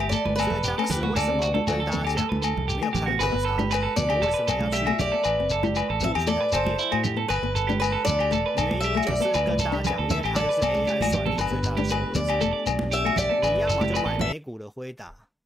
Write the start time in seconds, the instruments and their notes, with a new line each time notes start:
Already playing: fingered electric bass G1
0.00 clean electric guitar G4, low agogo
0.09 nylon-string guitar A3, clean electric guitar A4, steel-string acoustic guitar D5, shekere
0.25 fingered electric bass G1, clean electric guitar B4, high conga
0.36 nylon-string guitar B3, clean electric guitar A4, steel-string acoustic guitar B4, low agogo, shekere
0.50 fingered electric bass E1, low conga
0.64 clean electric guitar G4, shekere
0.78 nylon-string guitar A3, clean electric guitar A4, low agogo
0.90 fingered electric bass D2, clean electric guitar G4, steel-string acoustic guitar B4, low conga, shekere
1.03 nylon-string guitar B3, clean electric guitar F#4, high conga
1.15 fingered electric bass D2, clean electric guitar A4, steel-string acoustic guitar D5, low agogo, shekere
1.28 nylon-string guitar C4
1.42 clean electric guitar F#4, shekere
1.54 nylon-string guitar D4, clean electric guitar A4, high conga
1.67 fingered electric bass D2, clean electric guitar F#4, steel-string acoustic guitar A4, low agogo, shekere
1.80 clean electric guitar A4
1.92 nylon-string guitar B3, low conga, shekere
2.04 clean electric guitar G4, low agogo
2.17 nylon-string guitar A3, clean electric guitar A4, shekere
2.29 fingered electric bass D2, clean electric guitar B4, high conga
2.42 clean electric guitar A4, low agogo, shekere
2.57 fingered electric bass C2, low conga
2.68 clean electric guitar G4, shekere
2.82 nylon-string guitar A3, low agogo
2.93 fingered electric bass A1, clean electric guitar G4, low conga, shekere
3.06 nylon-string guitar B3, clean electric guitar F#4
3.19 fingered electric bass G1, clean electric guitar B4, steel-string acoustic guitar B4, low agogo, shekere
3.32 fingered electric bass G1, nylon-string guitar B3
3.45 clean electric guitar A4
3.58 nylon-string guitar D4, clean electric guitar G4, high conga, shekere
3.71 clean electric guitar B4, steel-string acoustic guitar B4, low agogo, shekere
3.83 clean electric guitar A4
3.96 fingered electric bass D2, nylon-string guitar B3, steel-string acoustic guitar D5, low conga, shekere
4.09 clean electric guitar G4, low agogo
4.22 fingered electric bass E1, clean electric guitar A4, muted nylon-string guitar stroke, shekere
4.34 clean electric guitar B4
4.48 fingered electric bass B1, clean electric guitar A4, muted nylon-string guitar stroke, low agogo, shekere
4.61 high conga
4.72 clean electric guitar G4, steel-string acoustic guitar E5, shekere
4.86 nylon-string guitar A3, clean electric guitar F#4, low agogo
4.99 fingered electric bass B1, clean electric guitar G4, steel-string acoustic guitar D5, low conga, shekere
5.12 nylon-string guitar B3, clean electric guitar A4
5.24 fingered electric bass A1, clean electric guitar B4, low agogo, shekere
5.39 fingered electric bass F#1, nylon-string guitar C4
5.50 clean electric guitar A4, shekere
5.63 nylon-string guitar E4, clean electric guitar G4, high conga, shekere
5.75 clean electric guitar B4, low agogo, shekere
5.90 fingered electric bass A1, clean electric guitar A4
6.00 nylon-string guitar C4, steel-string acoustic guitar E5, low conga, shekere
6.15 fingered electric bass E2, clean electric guitar G4, low agogo
6.27 nylon-string guitar A3, clean electric guitar A4, steel-string acoustic guitar D5, shekere
6.40 clean electric guitar B4
6.52 fingered electric bass F#1, clean electric guitar A4, steel-string acoustic guitar C5, low agogo, shekere
6.67 high conga
6.78 clean electric guitar E4, shekere
6.91 fingered electric bass A2, nylon-string guitar A3, clean electric guitar F#4, low agogo
7.03 clean electric guitar G4, low conga, shekere
7.16 nylon-string guitar B3, clean electric guitar A4
7.28 fingered electric bass G1, steel-string acoustic guitar B4, clean electric guitar B4, low agogo, shekere
7.42 fingered electric bass G1, nylon-string guitar B3
7.55 clean electric guitar A4, shekere
7.67 nylon-string guitar D4, clean electric guitar G4, high conga, shekere
7.80 steel-string acoustic guitar B4, clean electric guitar B4, low agogo, shekere
7.92 clean electric guitar A4
8.05 fingered electric bass D2, nylon-string guitar B3, steel-string acoustic guitar D5, low conga, shekere
8.19 clean electric guitar G4, low agogo
8.31 fingered electric bass E1, nylon-string guitar A3, clean electric guitar A4, shekere
8.46 clean electric guitar B4
8.57 fingered electric bass B1, nylon-string guitar B3, clean electric guitar A4, low agogo, shekere
8.71 high conga
8.80 clean electric guitar G4, steel-string acoustic guitar E5, shekere
8.95 nylon-string guitar A3, clean electric guitar F#4, low agogo
9.07 fingered electric bass B1, steel-string acoustic guitar D5, muted clean electric guitar stroke, low conga
9.20 nylon-string guitar B3, clean electric guitar A4
9.34 fingered electric bass D2, clean electric guitar B4, low agogo, shekere
9.47 fingered electric bass C2, nylon-string guitar A3, high conga
9.59 clean electric guitar A4, shekere
9.72 nylon-string guitar D4, clean electric guitar G4, shekere
9.84 clean electric guitar B4, low conga, low agogo, shekere
9.98 fingered electric bass D2, clean electric guitar A4
10.10 nylon-string guitar B3, steel-string acoustic guitar E5, low conga, shekere
10.23 fingered electric bass A1, clean electric guitar G4, low agogo, shekere
10.35 nylon-string guitar F#3, clean electric guitar A4, steel-string acoustic guitar D5, high conga, shekere
10.49 clean electric guitar B4
10.62 fingered electric bass C2, nylon-string guitar B3, clean electric guitar A4, steel-string acoustic guitar D5, low agogo, shekere
10.75 high conga, shekere
10.87 clean electric guitar G4, high conga, shekere
11.00 fingered electric bass A1, nylon-string guitar A3, clean electric guitar F#4, high conga, low agogo
11.12 clean electric guitar G4, low conga, shekere
11.26 nylon-string guitar B3, clean electric guitar A4, low conga
11.38 fingered electric bass G1, tonewheel organ B3 D4 G4, steel-string acoustic guitar B4, muted clean electric guitar stroke, low agogo, shekere
11.51 fingered electric bass G1, nylon-string guitar B3
11.63 muted clean electric guitar stroke, shekere
11.77 nylon-string guitar D4, clean electric guitar G4, high conga, shekere
11.89 steel-string acoustic guitar B4, clean electric guitar B4, low agogo, shekere
12.15 fingered electric bass D2, nylon-string guitar B3, steel-string acoustic guitar D5, low conga, shekere
12.29 clean electric guitar G4, low agogo
12.41 fingered electric bass E1, nylon-string guitar A3, clean electric guitar A4, shekere
12.53 clean electric guitar D5
12.66 fingered electric bass B1, nylon-string guitar B3, muted clean electric guitar stroke, low agogo, shekere
12.79 high conga
12.91 clean electric guitar G4, steel-string acoustic guitar E5, shekere
13.04 nylon-string guitar A3, clean electric guitar F#4, low agogo
13.16 fingered electric bass B1, clean electric guitar G4, steel-string acoustic guitar D5, low conga, shekere
13.29 nylon-string guitar B3, clean electric guitar A4
13.42 fingered electric bass A1, tonewheel organ C4 E4 A4, clean electric guitar B4, low agogo, shekere
13.56 fingered electric bass F#1, muted nylon-string guitar stroke
13.67 clean electric guitar A4, shekere
13.81 nylon-string guitar E4, clean electric guitar G4, high conga, shekere
13.94 clean electric guitar B4, low agogo, shekere
14.06 fingered electric bass A1, clean electric guitar A4
14.19 steel-string acoustic guitar E5, muted nylon-string guitar stroke, low conga